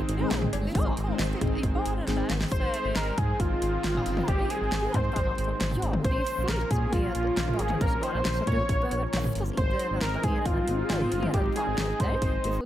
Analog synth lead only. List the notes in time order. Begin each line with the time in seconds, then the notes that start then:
2.52 C5
2.96 A#4
3.18 G#4
3.40 F4
4.28 G4
4.50 G#4
4.95 C5
6.05 C5
6.49 A#4
6.71 G#4
6.93 F4
7.59 G#4
7.81 A#4
8.03 C5
8.47 C#5
9.58 C5
10.02 A#4
10.24 G#4
10.46 F4
11.34 G4
11.56 G#4
12.00 C5